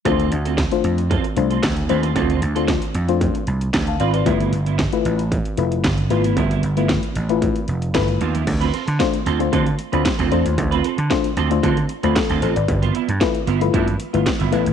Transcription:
<<
  \new Staff \with { instrumentName = "FM electric piano" } { \time 4/4 \key d \dorian \tempo 4 = 114 << { r1 | r2. r16 <f'' a''>16 <d'' f''>16 <b' d''>16~ | <b' d''>16 r2. r8. | r1 |
r1 | r2. <f' a'>8 <a' c''>16 <b' d''>16~ | <b' d''>16 r2. r8. | } \\ { <a d' f' c''>8 r8. <a d' f' c''>8 r8. <a d' f' c''>8 r8 <a d' f' c''>8 | r8. <a d' f' c''>8 r8 <a d' f' c''>8 r4. r16 | <a e' f' b'>8 r8. <a e' f' b'>8 r8. <a e' f' b'>8 r8 <a e' f' b'>8 | r8. <a e' f' b'>8 r8 <a e' f' b'>8 r8. <a e' f' b'>8 r8 |
r4 <a d' f' c''>16 r8 <a d' f' c''>8 r8 <a d' f' c''>16 r8 <a d' f' c''>8~ | <a d' f' c''>16 r8. <a d' f' c''>16 r8 <a d' f' c''>8 r8 <a d' f' c''>16 r4 | r4 <a e' f' b'>16 r8 <a e' f' b'>8 r8 <a e' f' b'>16 r8 <a e' f' b'>8 | } >> }
  \new Staff \with { instrumentName = "Clean electric guitar" } { \time 4/4 \key d \dorian <c' f' a'>8 r16 <c' f' a'>16 r4 <c' f' a'>16 r8 <c' f' a'>16 r8 <c' f' b'>16 <c' f' a'>16 | <c' f' a'>8 r16 <c' f' a'>16 r2 r8 <c' f' b'>16 <c' f' a'>16 | <f b e'>8 r16 <f b e'>16 r2 r8 <f b f'>16 <f b e'>16 | <f b e'>8 r16 <f b e'>16 r2 r8 <f b f'>16 <f b e'>16 |
r16 <c' f' b'>16 <c' f' a'>16 r8. <c' f' a'>16 r16 <c' f' a'>16 r8 <c' f' b'>16 r16 <c' f' a'>16 <c' f' a'>16 r16 | r16 <c' f' b'>16 <c' f' a'>16 r8. <c' f' a'>16 r16 <c' f' a'>16 r8 <c' f' b'>16 r16 <c' f' a'>16 <c' f' a'>16 r16 | r16 <f b f'>16 <f b e'>16 r8. <f b e'>16 r16 <f b e'>16 r8 <f b f'>16 r16 <f b e'>16 <f b e'>16 r16 | }
  \new Staff \with { instrumentName = "Slap bass" } { \clef bass \time 4/4 \key d \dorian d,8 d,8. r16 f,8. r16 c,8 d,8 ees,8 | d,8 d,8. r16 f,8. r16 c,8 d,8 gis,,8 | g,,8 g,,8. r16 a,,8. r16 f,,8 g,,8 gis,,8 | g,,8 g,,8. r16 a,,8. r16 f,,8 g,,8 ees,8 |
d,8 r16 d16 r8 d,8 d8 r16 d,16 r16 d,16 e,16 ees,16 | d,8 r16 d16 r8 d,8 d8 r16 d,16 r16 d,16 a,,16 gis,,16 | g,,8 r16 g,16 r8 g,,8 g,8 r16 g,,16 r16 g,,16 a,,16 gis,,16 | }
  \new DrumStaff \with { instrumentName = "Drums" } \drummode { \time 4/4 <hh bd>16 hh16 hh16 hh16 <hc hh bd sn>16 hh16 hh16 hh16 <hh bd>16 hh16 hh16 hh16 <hc hh bd sn>16 hh16 hh16 hh16 | <hh bd>16 hh16 hh16 hh16 <hc hh bd sn>16 hh16 hh16 hh16 <hh bd>16 hh16 hh16 hh16 <hc hh bd sn>16 hh16 hh16 hh16 | <hh bd>16 hh16 hh16 hh16 <hc hh bd sn>16 hh16 hh16 hh16 <hh bd>16 hh16 hh16 hh16 <hc hh bd sn>16 hh16 hh16 hh16 | <hh bd>16 hh16 hh16 hh16 <hc hh bd sn>16 hh16 hh16 hh16 <hh bd>16 hh16 hh16 hh16 <hc hh bd sn>16 hh16 hh16 hh16 |
<cymc hh bd>16 hh16 hh16 hh16 <hc hh bd sn>16 hh16 hh16 hh16 <hh bd>16 hh16 hh16 hh16 <hc hh bd sn>16 hh16 hh16 hh16 | <hh bd>16 hh16 hh16 hh16 <hc hh bd sn>16 hh16 hh16 hh16 <hh bd>16 hh16 hh16 hh16 <hc hh bd sn>16 hh16 hh16 hh16 | <hh bd>16 hh16 hh16 hh16 <hc hh bd sn>16 hh16 hh16 hh16 <hh bd>16 hh16 hh16 hh16 <hc hh bd sn>16 hh16 hh16 hh16 | }
>>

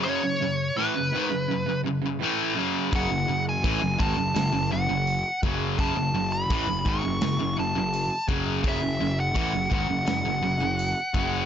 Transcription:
<<
  \new Staff \with { instrumentName = "Lead electric guitar" } { \time 4/4 \key fis \minor \tempo 4 = 84 cis''4 b'4. r4. | fis''8. gis''8. a''4 fis''4 r8 | a''8. b''8. cis'''4 a''4 r8 | e''8. fis''8. fis''2~ fis''8 | }
  \new Staff \with { instrumentName = "Distorted electric guitar" } { \clef bass \time 4/4 \key fis \minor <fis, cis>16 <fis, cis>16 <fis, cis>8 <a, e>16 <fis, cis>16 <gis, dis>16 <fis, cis>16 <fis, cis>16 <fis, cis>16 <fis, cis>16 <fis, cis>16 <a, e a>8 <fis, cis fis>8 | <fis, cis>16 <fis, cis>16 <fis, cis>8 <a, e>16 <fis, cis>16 <gis, dis>16 <fis, cis>16 <fis, cis>16 <fis, cis>16 <fis, cis>16 <fis, cis>8 r16 <fis, cis fis>8 | <fis, cis>16 <fis, cis>16 <fis, cis>8 <a, e>16 <fis, cis>16 <gis, dis>16 <fis, cis>16 <fis, cis>16 <fis, cis>16 <fis, cis>16 <fis, cis>8 r16 <fis, cis fis>8 | <fis, cis>16 <fis, cis>16 <fis, cis>8 <a, e>16 <fis, cis>16 <gis, dis>16 <fis, cis>16 <fis, cis>16 <fis, cis>16 <fis, cis>16 <fis, cis>8 r16 <fis, cis fis>8 | }
  \new Staff \with { instrumentName = "Distorted electric guitar" } { \clef bass \time 4/4 \key fis \minor <fis, cis>16 <fis, cis>16 <fis, cis>8 <a, e>16 <fis, cis>16 <gis, dis>16 <fis, cis>16 <fis, cis>16 <fis, cis>16 <fis, cis>16 <fis, cis>16 <a, e a>8 <fis, cis fis>8 | <fis, cis>16 <fis, cis>16 <fis, cis>8 <a, e>16 <fis, cis>16 <gis, dis>16 <fis, cis>16 <fis, cis>16 <fis, cis>16 <fis, cis>16 <fis, cis>8 r16 <fis, cis fis>8 | <fis, cis>16 <fis, cis>16 <fis, cis>8 <a, e>16 <fis, cis>16 <gis, dis>16 <fis, cis>16 <fis, cis>16 <fis, cis>16 <fis, cis>16 <fis, cis>8 r16 <fis, cis fis>8 | <fis, cis>16 <fis, cis>16 <fis, cis>8 <a, e>16 <fis, cis>16 <gis, dis>16 <fis, cis>16 <fis, cis>16 <fis, cis>16 <fis, cis>16 <fis, cis>8 r16 <fis, cis fis>8 | }
  \new Staff \with { instrumentName = "Picked electric bass" } { \clef bass \time 4/4 \key fis \minor r1 | fis,,16 fis,,16 fis,,8 a,,16 fis,,16 gis,,16 fis,,16 fis,,16 fis,,16 fis,,16 fis,,8 r16 fis,,8 | fis,,16 fis,,16 fis,,8 a,,16 fis,,16 gis,,16 fis,,16 fis,,16 fis,,16 fis,,16 fis,,8 r16 fis,,8 | fis,,16 fis,,16 fis,,8 a,,16 fis,,16 gis,,16 fis,,16 fis,,16 fis,,16 fis,,16 fis,,8 r16 fis,,8 | }
  \new DrumStaff \with { instrumentName = "Drums" } \drummode { \time 4/4 r4 r4 r4 r4 | <hho bd>4 <hho bd>8 bd8 <hho sn>4 hho8 bd8 | <hho bd>4 <hho bd>8 bd8 <hho sn>4 hho8 bd8 | <hho bd>4 <hho bd>8 bd8 <hho sn>4 hho8 bd8 | }
>>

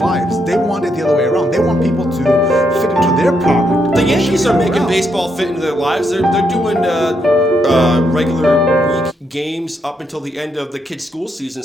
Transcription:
\new Staff \with { instrumentName = "Upright piano" } { \time 3/4 \key f \major \tempo 4 = 123 << { g''4 f''4 d''4 | c''4. d''8 c''4 | a''4 g''4 e''4 | f''2 r4 |
g''4 f''4 d''4 | c''4. d''8 c''4 | } \\ { f,8 a8 c'8 f'8 a'8 f'8 | e,8 bes8 c'8 g'8 bes'8 g'8 | f,8 <c' f'>8 bes,,8 <d' g'>8 c,8 <c' g'>8 | f,8 a8 c'8 f'8 a'8 f'8 |
f,8 a8 c'8 f'8 a'8 f'8 | e,8 bes8 c'8 g'8 bes'8 g'8 | } >> }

